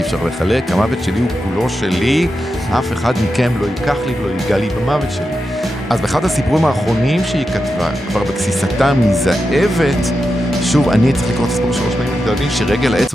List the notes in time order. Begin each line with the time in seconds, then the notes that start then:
Already playing: E2 B2 E3 G3 B3 G4
0.06 B1 E3 B3 E4 G4 E5, kick, open hi-hat
0.37 E1 B3 E4 G4, open hi-hat
0.68 E1 E3 B3 E4 G4 A4, snare, open hi-hat
0.99 E1 E2 B2 E3 G3 B3 E4 G4, open hi-hat
1.15 snare
1.29 E1 E2 B2 E3 G3 B3 E4 G4 B4, kick, open hi-hat
1.61 B1 B3 E4 G4 A4, open hi-hat
1.91 E1 E3 B3 E4 G4, snare, open hi-hat
2.23 E1 B3 E4 G4, kick, open hi-hat
2.53 E1 E3 B3 E4 G4 A4, kick, open hi-hat
2.84 E1 B3 E4 G4, open hi-hat
3.15 E1 E3 B3 E4 G4 B4, snare, open hi-hat
3.46 B1 E2 B2 E3 G3 B3 E4 G4, open hi-hat
3.62 snare
3.76 B1 B2 D#3 F#3 A3 B3 D#4 F#4 B4, kick, open hi-hat
4.08 B1 A3 D#4 F#4, open hi-hat
4.38 B1 F#3 A3 D#4 F#4 B4, snare, open hi-hat
4.70 B1 A3 D#4 F#4, kick, open hi-hat
4.88 D#5
5.01 F#2 B2 F#3 A3 D#4 F#4, kick, open hi-hat
5.32 B1 A3 D#4 F#4, open hi-hat
5.63 B1 F#3 A3 D#4 F#4 E5, snare, open hi-hat
5.93 B1 B2 D#3 A3 B3 D#4 F#4, open hi-hat
6.24 B1 B2 D#3 F#3 A3 B3 D#4 F#4 D#5, kick, snare
6.55 F#1 A3 D#4 F#4, snare
6.86 B1 F#3 A3 D#4 F#4, snare
7.16 B1 A3 D#4 F#4, snare
7.47 B1 B2 F#3 A3 D#4 F#4, kick, snare
7.63 snare
7.78 B1 A3 D#4 F#4, snare
7.94 snare
8.08 B1 F#3 A3 D#4 F#4 B4, snare
8.25 snare
8.39 F#2 B2 D#3 A3 B3 D#4 F#4, snare
8.55 snare
8.69 B1 B2 F#3 B3 D4 F#4 A4 F#5 B5 D6, kick, crash
8.75 D5
9.01 B1, crash
9.32 B1 B2 F#3 B3 D4 E5, snare, tambourine, crash
9.63 F#3 B3 D4, crash
9.92 B1 B2 F#3 B3 D4 D5, kick, crash
10.23 kick, crash
10.53 B1 B2 F#3 B3 D4 D5, snare, tambourine, crash
10.69 snare
10.84 B1 B4, kick, crash
11.15 B1 B2 F#3 B3 D4, kick, crash
11.45 B1, crash
11.76 B1 B2 F#3 B3 D4, snare, tambourine, crash
12.07 B1 F#3 B3 D4, crash
12.37 B1 B2 F#3 B3 D4, kick, crash
12.67 kick, crash
12.99 B1 B2 F#3 B3 D4 B4, snare, tambourine, crash